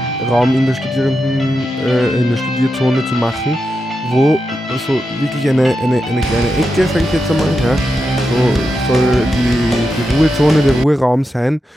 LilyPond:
<<
  \new Staff \with { instrumentName = "Lead electric guitar" } { \time 4/4 \key a \minor \tempo 4 = 155 g''4 e''4 d''4. e''8~ | e''8. d''16 c''4 c''4 d''8 e''8 | e''8 g''8 a''4 a''8 g''4 e''8 | e''2 r8 a''4 g''8~ |
g''4 e''8 d''2 e''8~ | e''8. g''16 e''8 e''4 g''4 e''8~ | e''4 d''8 c''8 d''4. e''8 | }
  \new Staff \with { instrumentName = "Distorted electric guitar" } { \clef bass \time 4/4 \key a \minor <g, d g>1 | <c g c'>1 | <a, e a>1 | <a, e a>1 |
<g, d g>1 | <c g c'>1 | <a, e a>1 | }
  \new Staff \with { instrumentName = "Distorted electric guitar" } { \clef bass \time 4/4 \key a \minor r1 | r1 | r1 | r1 |
<g, d g>4. <g, d g>2~ <g, d g>8 | <c g c'>4. <c g c'>2~ <c g c'>8 | <a, e a>4. <a, e a>2~ <a, e a>8 | }
  \new Staff \with { instrumentName = "Overdriven electric guitar" } { \clef bass \time 4/4 \key a \minor r1 | r1 | r1 | r1 |
<g, d g>2 <g, d g>2 | <c g c'>2 <c g c'>2 | <a, e a>2 <a, e a>2 | }
  \new Staff \with { instrumentName = "Fingered electric bass" } { \clef bass \time 4/4 \key a \minor r1 | r1 | r1 | r1 |
g,,8 g,,8 g,,8 g,,8 g,,8 g,,8 g,,8 b,,8 | c,8 c8 c,8 c,8 a,,8 c,8 c,8 b,,8 | a,,8 a,,8 a,,8 a,,8 a,,8 a,,8 a,,8 a,,8 | }
  \new DrumStaff \with { instrumentName = "Drums" } \drummode { \time 4/4 r4 r4 r4 r4 | r4 r4 r4 r4 | r4 r4 r4 r4 | r4 r4 r4 r4 |
<cymc bd>8 <hho bd>8 <hho sn>8 hho8 <hho bd>8 hho8 <hho sn>8 <hho bd>8 | <hho bd>8 <hho bd>8 <hho sn>8 hho8 <hho bd>8 hho8 <hho sn>8 <hho bd>8 | <hho bd>8 <hho bd>8 <hho sn>8 hho8 <hho bd>8 hho8 <hho sn>8 <hho bd>8 | }
>>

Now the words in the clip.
Raum in der Studierenden, äh, in der Studierzone zu machen, wo so wirklich eine, eine, eine kleine Ecke, sage ich jetzt einmal, ja, so soll die, die Ruhezone, der Ruheraum sein,